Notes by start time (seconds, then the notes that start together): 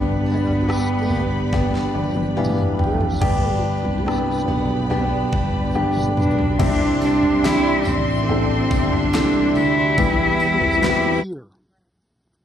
Already playing: G1 G2 B3 D4 G4 B4 D5 B5
0.26 D4
0.47 floor tom
0.68 B3 D4 G4, cross-stick
1.10 G1 G4, floor tom
1.52 B3 D4 G4, kick, snare
1.75 snare
1.95 G1 D5, high tom
2.16 high tom
2.36 E3 B3 D4 G4 F5, mid tom
2.58 mid tom
2.79 F1 G5, floor tom
3.01 floor tom
3.21 G1 G2 B3 D4 G4 B4 D5 B5, kick, floor tom, crash
3.85 C2, floor tom
4.06 B3 D4 G4, cross-stick
4.48 B1 B3, floor tom
4.90 B3 D4 G4, floor tom
5.32 G1 D4, kick
5.54 floor tom
5.75 B3 D4 G4, high tom
5.96 mid tom
6.17 B1 B3 D4, mid tom
6.39 floor tom
6.59 C2 C3 C4 D4 E4 G4 D5 E5 C6, kick, floor tom, crash, tambourine
7.01 G3 D4, tambourine
7.23 C2, floor tom
7.43 C4 D4 E4 G4, snare, tambourine
7.85 A1 C4, floor tom, tambourine
8.29 C4 D4 E4 A4, floor tom
8.70 G1 G3, kick, tambourine
8.92 D4, floor tom
9.13 C2 C4 D4 E4 A4, snare, tambourine
9.55 D2 G3 E4, tambourine
9.97 E2 E3 G3 B3 E4 G4 B4 B5, kick, floor tom, tambourine
10.40 G3 B3, tambourine
10.61 E2 C4, floor tom
10.82 G3 E4 F#4 B4, snare, tambourine
10.89 G4